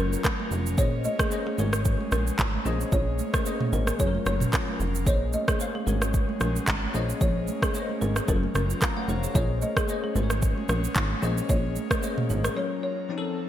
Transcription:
Already playing: analog synth bass F#1, tine electric piano F#3 C#4 F4 A#4, analog synth pad F#3 C#4 F4 A#4, marimba A#4
0.13 shaker
0.24 kick, cross-stick, clap, high conga, low conga, shaker
0.40 high conga
0.51 analog synth bass F1, low conga, shaker
0.66 shaker
0.77 analog synth bass A#1, analog synth pad G#3 A#3, tine electric piano A#3 G#4 C5 C#5 D#5, marimba C#5, kick, low conga, shaker
1.04 marimba D#5, high conga, shaker
1.19 marimba G#4, kick, cross-stick, high conga, shaker
1.30 tine electric piano A#3 G#4 C5 C#5 D#5, shaker
1.46 marimba G#4, high conga
1.57 analog synth bass G#1, analog synth pad F#3, tine electric piano G#3 F#4 A#4 C#5, marimba A#4, high conga, low conga, shaker
1.73 cross-stick, shaker
1.85 kick, shaker
2.00 high conga
2.12 analog synth bass A#1, marimba A#4, cross-stick, shaker
2.27 shaker
2.38 analog synth bass G#1, kick, clap, high conga, low conga, shaker
2.54 high conga
2.64 analog synth bass A#1, tine electric piano A#3 G#4 C5 C#5 D#5, analog synth pad A#3 C#4, low conga, shaker
2.81 shaker
2.92 analog synth bass A#1, marimba C#5, kick, low conga, shaker
3.19 high conga, shaker
3.34 marimba A#4, kick, cross-stick, high conga, shaker
3.45 tine electric piano A#3 G#4 C5 C#5 D#5, shaker
3.61 mid tom, high conga
3.73 analog synth bass G#1, marimba A#4, high conga, low conga, shaker
3.87 marimba A#4, cross-stick, shaker
3.98 analog synth bass F#1, tine electric piano F#3 C#4 F4 G#4, analog synth pad F#3 C#4 F4 A#4, marimba C#5, kick, shaker
4.07 tine electric piano A#4
4.15 high conga
4.26 analog synth bass F#1, marimba C#5, cross-stick, shaker
4.40 mid tom, shaker
4.53 kick, cross-stick, clap, high conga, low conga, shaker
4.68 high conga
4.80 analog synth bass F1, low conga, shaker
4.95 shaker
5.05 analog synth bass A#1, analog synth pad G#3 A#3 C#4, tine electric piano A#3 G#4 C5 C#5 D#5, marimba C#5, kick, low conga, shaker
5.33 marimba D#5, high conga, shaker
5.48 marimba G#4, kick, cross-stick, high conga, shaker
5.59 tine electric piano A#3 G#4 C5 C#5 F5, shaker
5.75 marimba G#4, high conga
5.86 analog synth bass G#1, analog synth pad F#3, tine electric piano G#3 F#4 A#4 C#5, marimba A#4, high conga, low conga, shaker
6.02 cross-stick, shaker
6.14 kick, shaker
6.29 high conga
6.40 analog synth bass A#1, marimba A#4, cross-stick, shaker
6.56 shaker
6.67 analog synth bass G#1, kick, clap, high conga, low conga, shaker
6.82 high conga
6.93 analog synth bass A#1, tine electric piano A#3 G#4 C5 C#5 D#5, analog synth pad A#3, low conga, shaker
7.09 shaker
7.21 analog synth bass A#1, marimba C#5, kick, low conga, shaker
7.47 high conga, shaker
7.62 marimba G#4, kick, cross-stick, high conga, shaker
7.74 tine electric piano A#3 G#4 C5 C#5 D#5, shaker
7.89 high conga
8.01 analog synth bass G#1, marimba A#4, high conga, low conga, shaker
8.16 marimba G#4, cross-stick, shaker
8.27 analog synth bass F#1, tine electric piano F#3 C#4 F4 A4, analog synth pad F#3 F4 A#4, marimba A#4, kick, shaker
8.36 tine electric piano A#4
8.43 high conga
8.55 analog synth bass F#1, marimba A#4, cross-stick, shaker
8.70 shaker
8.81 tine electric piano F5 A#5, kick, cross-stick, clap, high conga, low conga, shaker
8.97 tine electric piano C#5 F#5, high conga
9.08 analog synth bass F1, tine electric piano C5 F5, low conga, shaker
9.23 tine electric piano G#4 C#5, shaker
9.34 analog synth bass A#1, analog synth pad G#3 A#3 C#4, tine electric piano A#3 G#4 C5 C#5 D#5, marimba C#5, kick, low conga, shaker
9.62 marimba D#5, high conga, shaker
9.77 marimba G#4, kick, cross-stick, high conga, shaker
9.87 tine electric piano A#3 G#4 C5 C#5 D#5, shaker
10.04 marimba G#4, high conga
10.14 analog synth bass G#1, analog synth pad F#3, tine electric piano G#3 F#4 A#4 C5, marimba A#4, high conga, low conga, shaker
10.23 tine electric piano C#5
10.30 cross-stick, shaker
10.42 kick, shaker
10.58 high conga
10.69 analog synth bass A#1, marimba A#4, cross-stick, shaker
10.84 shaker
10.95 analog synth bass G#1, kick, clap, high conga, low conga, shaker
11.11 high conga
11.21 analog synth bass A#1, tine electric piano A#3 G#4 C5 C#5 D#5, analog synth pad A#3, low conga, shaker
11.38 shaker
11.49 analog synth bass A#1, marimba C#5, kick, low conga, shaker
11.76 high conga, shaker
11.91 marimba A#4, kick, cross-stick, high conga, shaker
12.02 tine electric piano A#3 G#4 C5 C#5 D#5, shaker
12.18 mid tom, high conga
12.30 analog synth bass G#1, marimba G#4, high conga, low conga, shaker
12.44 marimba A#4, cross-stick, shaker
12.55 tine electric piano F#3 C#4 F4 A#4, analog synth pad F#3 F4 A#4, marimba C#5
12.83 marimba C#5
13.09 tine electric piano F3 C4 D#4 F#4, analog synth pad F3 C4 D#4 A4
13.18 tine electric piano A4

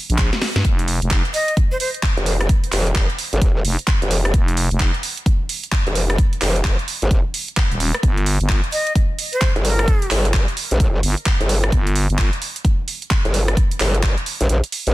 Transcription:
0.10 fm bass A#1, closed hi-hat
0.18 kick, clap, closed hi-hat
0.33 snare, closed hi-hat
0.42 snare, open hi-hat
0.56 fm bass G2, snare, closed hi-hat
0.65 fm bass F1, kick, closed hi-hat
0.79 closed hi-hat
0.88 open hi-hat
1.02 fm bass F1, closed hi-hat
1.11 kick, clap, closed hi-hat
1.25 closed hi-hat
1.34 flute D#5, open hi-hat
1.48 closed hi-hat
1.57 kick, closed hi-hat
1.71 flute C5
1.80 flute C5, open hi-hat
1.94 closed hi-hat
2.03 kick, clap, closed hi-hat
2.17 wobble bass F1, closed hi-hat
2.26 open hi-hat
2.41 cross-stick, closed hi-hat
2.49 kick, closed hi-hat
2.64 closed hi-hat
2.72 wobble bass F1, clap, open hi-hat
2.87 closed hi-hat
2.95 kick, clap, closed hi-hat
3.10 closed hi-hat
3.19 open hi-hat
3.33 wobble bass G#1, closed hi-hat
3.42 wobble bass F1, kick, closed hi-hat
3.64 fm bass F1, open hi-hat
3.79 closed hi-hat
3.88 kick, clap, closed hi-hat
4.02 wobble bass F1, closed hi-hat
4.11 open hi-hat
4.25 cross-stick, closed hi-hat
4.34 fm bass F1, kick, closed hi-hat
4.48 closed hi-hat
4.57 open hi-hat
4.71 fm bass F1, closed hi-hat
4.80 kick, clap, closed hi-hat
4.94 closed hi-hat
5.03 open hi-hat
5.17 closed hi-hat
5.26 kick, closed hi-hat
5.49 open hi-hat
5.64 closed hi-hat
5.72 kick, clap, closed hi-hat
5.87 wobble bass F1, closed hi-hat
5.95 open hi-hat
6.10 cross-stick, closed hi-hat
6.18 kick, closed hi-hat
6.33 closed hi-hat
6.41 wobble bass F1, clap, open hi-hat
6.56 closed hi-hat
6.65 kick, clap, closed hi-hat
6.79 closed hi-hat
6.88 open hi-hat
7.02 wobble bass G#1, closed hi-hat
7.11 wobble bass F1, kick, closed hi-hat
7.34 open hi-hat
7.48 closed hi-hat
7.57 kick, clap, closed hi-hat
7.71 fm bass D#1, closed hi-hat
7.80 open hi-hat
7.94 cross-stick, closed hi-hat
8.03 fm bass G1, kick, closed hi-hat
8.18 closed hi-hat
8.26 open hi-hat
8.41 fm bass G1, closed hi-hat
8.49 kick, clap, closed hi-hat
8.64 closed hi-hat
8.72 flute D#5, open hi-hat
8.87 closed hi-hat
8.95 kick, closed hi-hat
9.19 open hi-hat
9.33 flute C5, closed hi-hat
9.41 kick, clap, closed hi-hat
9.56 wobble bass G1, closed hi-hat
9.65 flute A#4, open hi-hat
9.79 cross-stick, closed hi-hat
9.88 kick, closed hi-hat
10.02 closed hi-hat
10.11 wobble bass G1, clap, open hi-hat
10.25 closed hi-hat
10.34 kick, clap, closed hi-hat
10.48 closed hi-hat
10.57 open hi-hat
10.71 wobble bass A#1, closed hi-hat
10.80 wobble bass G1, kick, closed hi-hat
11.03 fm bass G1, open hi-hat
11.17 closed hi-hat
11.26 kick, clap, closed hi-hat
11.40 wobble bass G1, closed hi-hat
11.49 open hi-hat
11.64 cross-stick, closed hi-hat
11.72 fm bass G1, kick, closed hi-hat
11.87 closed hi-hat
11.96 open hi-hat
12.10 fm bass G1, closed hi-hat
12.18 kick, clap, closed hi-hat
12.33 closed hi-hat
12.42 open hi-hat
12.56 closed hi-hat
12.65 kick, closed hi-hat
12.88 open hi-hat
13.02 closed hi-hat
13.11 kick, clap, closed hi-hat
13.25 wobble bass G1, closed hi-hat
13.34 open hi-hat
13.48 cross-stick, closed hi-hat
13.57 kick, closed hi-hat
13.71 closed hi-hat
13.80 wobble bass G1, clap, open hi-hat
13.94 closed hi-hat
14.03 kick, clap, closed hi-hat
14.18 closed hi-hat
14.26 open hi-hat
14.41 wobble bass A#1, closed hi-hat
14.49 wobble bass A#1, closed hi-hat
14.64 closed hi-hat
14.72 open hi-hat
14.87 wobble bass A#1, closed hi-hat

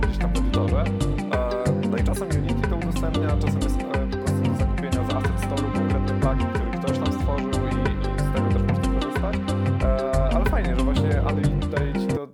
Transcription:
Already playing: analog synth bass G1, analog synth pad D4
0.03 synth pluck G3, kick, cross-stick, shaker
0.21 synth pluck F3, shaker
0.35 synth pluck C4, shaker
0.52 analog synth bass G2, synth keys G3 C4 F4, synth pluck D4, shaker
0.56 synth keys A#4
0.68 synth pluck F3, kick, shaker
0.86 synth pluck G3, shaker
1.00 analog synth bass G1, synth pluck D4, low conga, shaker
1.18 synth pluck G3, shaker
1.33 synth pluck G3, kick, cross-stick, shaker
1.51 synth pluck G4
1.65 analog synth bass G2, synth pluck D3, synth keys G3 C4 F4 C5, low conga, shaker
1.83 analog synth bass G2, synth pluck A#3, analog synth pad C4, shaker
1.98 analog synth bass G1, synth pluck G3, kick, shaker
2.16 synth pluck G4
2.30 analog synth bass G1, synth pluck D3, udu, shaker
2.49 analog synth bass G1, synth pluck A#3, shaker
2.64 synth pluck G3, kick, cross-stick, shaker
2.82 synth pluck F3, shaker
2.96 synth pluck C4, shaker
3.13 analog synth bass G2, synth keys G3 C4 F4 A#4, synth pluck D4, shaker
3.29 synth pluck F3, kick, shaker
3.47 synth pluck G3, low conga
3.61 analog synth bass G1, synth pluck D4, shaker
3.80 synth pluck G3, shaker
3.94 synth pluck G3, kick, cross-stick, shaker
4.12 synth pluck G4, udu
4.26 analog synth bass G2, synth pluck D3, synth keys G3 C4 F4 C5, shaker
4.44 synth pluck A#3, low conga, shaker
4.59 analog synth bass G1, synth pluck G3, kick, shaker
4.78 synth pluck F3, shaker
4.91 analog synth bass G1, synth pluck C4, udu, shaker
5.10 analog synth bass G1, synth pluck D4, cross-stick, shaker
5.24 synth pluck F3, kick, cross-stick, shaker
5.42 synth pluck G3, shaker
5.57 synth pluck D4, shaker
5.73 analog synth bass G2, synth keys G3 C4 F4, synth pluck G3, shaker
5.77 synth keys A#4
5.90 synth pluck G3, kick, shaker
6.08 synth pluck G4, shaker
6.22 analog synth bass G1, synth pluck D3, low conga, shaker
6.40 synth pluck A#3, udu, shaker
6.55 synth pluck G3, kick, cross-stick, shaker
6.73 synth pluck F3
6.87 analog synth bass G2, synth keys G3 C4 F4 C5, synth pluck C4, low conga, shaker
7.05 synth pluck D4, udu, shaker
7.20 analog synth bass G1, synth pluck F3, kick, shaker
7.38 synth pluck G3
7.52 analog synth bass G1, synth pluck D4, udu, shaker
7.71 analog synth bass G1, synth pluck G3, shaker
7.85 synth pluck G3, kick, cross-stick, shaker
8.04 synth pluck G4, shaker
8.18 synth pluck D3, shaker
8.34 analog synth bass G2, synth keys G3 C4 F4, synth pluck A#3, shaker
8.38 synth keys A#4
8.50 synth pluck G3, kick, shaker
8.69 synth pluck F3, low conga
8.83 analog synth bass G1, synth pluck C4, shaker
9.01 synth pluck D4, shaker
9.15 synth pluck F3, kick, cross-stick, shaker
9.33 synth pluck G3, udu
9.47 analog synth bass G2, synth keys G3 C4 F4 C5, synth pluck D4, shaker
9.66 synth pluck G3, low conga, shaker
9.80 analog synth bass G1, synth pluck G3, kick, shaker
9.99 synth pluck G4, shaker
10.13 analog synth bass G1, synth pluck D3, udu, shaker
10.31 analog synth bass G1, synth pluck A#3, cross-stick, shaker
10.46 synth pluck G3, kick, cross-stick, shaker
10.64 synth pluck F3, shaker
10.79 synth pluck C4, shaker
10.95 analog synth bass G2, synth keys G3 C4 F4 A#4, synth pluck D4, low conga, shaker
11.11 synth pluck F3, kick, shaker
11.29 synth pluck G3, shaker
11.43 analog synth bass G1, synth pluck D3, low conga, shaker
11.62 synth pluck D4, udu, shaker
11.77 synth pluck D3, kick, cross-stick, shaker
11.93 synth keys G3 C4 F4 A#4, synth pluck G3, shaker
12.08 analog synth bass G2, synth keys G3 C4 F4 A#4, synth pluck G3, low conga, shaker

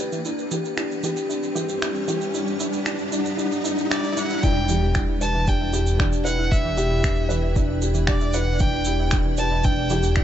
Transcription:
Already playing: felt piano D4 G4, ambient pad E4 B4 D5 G5, riser
0.00 felt piano B4
0.12 synth arpeggio sound E3, shaker
0.24 ambient pad G3, felt piano D4, synth arpeggio sound E4, shaker
0.38 shaker
0.51 synth arpeggio sound E3, felt piano G4, shaker
0.64 synth arpeggio sound G4, shaker
0.77 felt piano D4, synth arpeggio sound E4, finger snap, shaker
0.84 ambient pad G4
0.91 shaker
1.03 synth arpeggio sound E3, felt piano G4, shaker
1.16 synth arpeggio sound G4, shaker
1.29 felt piano D4, synth arpeggio sound E4, shaker
1.43 shaker
1.55 synth arpeggio sound E3, felt piano G4, shaker
1.69 synth arpeggio sound G4, ambient pad F#5, shaker
1.82 felt piano D4, synth arpeggio sound E4, finger snap, shaker
1.95 shaker
2.08 synth arpeggio sound E3, felt piano G4, shaker
2.21 synth arpeggio sound G4, shaker
2.34 felt piano D4, synth arpeggio sound E4, shaker
2.47 shaker
2.60 felt piano D4, synth arpeggio sound E4, shaker
2.73 shaker
2.86 felt piano D4, synth arpeggio sound E4, finger snap, shaker
2.99 shaker
3.11 felt piano D4, synth arpeggio sound E4, shaker
3.25 shaker
3.37 felt piano D4, synth arpeggio sound E4, shaker
3.52 shaker
3.64 felt piano D4, synth arpeggio sound E4, shaker
3.78 shaker
3.90 felt piano D4, synth arpeggio sound E4, violin D5, finger snap, shaker
4.04 shaker
4.17 felt piano D4, synth arpeggio sound E4, violin F#5, shaker
4.30 shaker
4.43 detuned saw bass E1, felt piano D4, ambient pad E4, synth arpeggio sound E4, violin G5, kick, shaker
4.69 synth arpeggio sound E3, felt piano G4, shaker
4.83 synth arpeggio sound G4
4.94 felt piano D4, synth arpeggio sound E4, finger snap, kick, shaker
5.08 synth arpeggio sound E4, ambient pad D5 G5
5.21 felt piano B4, violin A5, shaker
5.35 synth arpeggio sound E3
5.47 felt piano D4, synth arpeggio sound G4, violin G5, kick, shaker
5.61 synth arpeggio sound E4
5.73 synth arpeggio sound E4, felt piano G4, shaker
5.87 shaker
5.99 synth arpeggio sound E3, felt piano D4, finger snap, kick
6.13 synth arpeggio sound G4, shaker
6.24 synth arpeggio sound E4, felt piano B4, violin F#5, shaker
6.39 synth arpeggio sound E4
6.51 felt piano D4, violin E5, kick, shaker
6.65 synth arpeggio sound E3
6.77 felt piano G4, synth arpeggio sound G4, shaker
6.91 synth arpeggio sound E4
7.03 felt piano D4, synth arpeggio sound E4, finger snap, kick, shaker
7.29 synth arpeggio sound E3, felt piano B4, shaker
7.42 synth arpeggio sound G4
7.55 felt piano D4, synth arpeggio sound E4, kick, shaker
7.69 synth arpeggio sound E4
7.82 felt piano G4, shaker
7.94 synth arpeggio sound E3, shaker
8.07 felt piano D4, synth arpeggio sound G4, violin D5, finger snap, kick
8.21 synth arpeggio sound E4, shaker
8.33 synth arpeggio sound E4, felt piano B4, violin F#5, shaker
8.59 synth arpeggio sound E3, felt piano D4, violin G5, kick, shaker
8.73 synth arpeggio sound G4
8.85 synth arpeggio sound E4, felt piano G4, shaker
9.00 synth arpeggio sound E4
9.11 felt piano D4, finger snap, kick, shaker
9.26 synth arpeggio sound E3
9.37 synth arpeggio sound G4, felt piano B4, violin A5, shaker
9.52 synth arpeggio sound E4
9.64 felt piano D4, synth arpeggio sound E4, violin G5, kick, shaker
9.90 synth arpeggio sound E3, felt piano G4, shaker
10.03 synth arpeggio sound G4, shaker
10.16 felt piano D4, synth arpeggio sound E4, finger snap, kick

